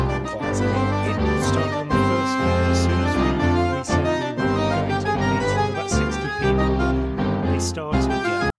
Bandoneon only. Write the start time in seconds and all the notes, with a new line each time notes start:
0.09 D4 D5
0.25 D#4 D#5
0.42 D4 D5
0.60 B3 B4
0.75 C4 C5
0.92 D4 D5
1.07 D#4 D#5
1.25 D4 D5
1.41 C4 C5
1.56 D#4 D#5
1.72 D4 D5
1.90 C4 C5
2.88 C4 C5
3.05 D4 D5
3.22 D#4 D#5
3.39 D4 D5
3.55 F4 F5
3.72 C4 C5
3.89 D4 D5
4.04 D#4 D#5
4.21 D4 D5
4.37 C4 C5
4.55 D#4 D#5
4.71 F4 F5
4.89 G4 G5
5.05 G#4 G#5
5.21 A#4 A#5
5.40 B4 B5
5.57 G#4 G#5
5.74 G4 G5
5.91 F4 F5
6.09 G4 G5
6.24 G#4 G#5
6.42 G4 G5
6.58 D#4 D#5
6.79 F4 F5
7.93 F4 F5
8.09 G4 G5
8.24 F4 F5
8.41 G#4 G#5